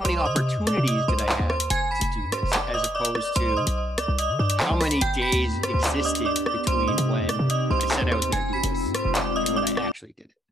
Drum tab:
HH |x--x--x-x--x---x|x--x--x-x--x-x--|x--x--x-x--x--ox|x--x--x-x--x-x--|
CP |------------x---|--------x-------|------------x---|--------x-------|
SD |------r-------r-|------r-------r-|------r-------r-|------r-------r-|

HH |x--x--x-x--x---x|x--x--x-x--x-x--|
CP |------------x---|--------x-------|
SD |------r-------r-|------r-------r-|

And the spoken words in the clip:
many opportunities did i have to do this as opposed to how many days existed between when i said i was going to do this and when i actually did it?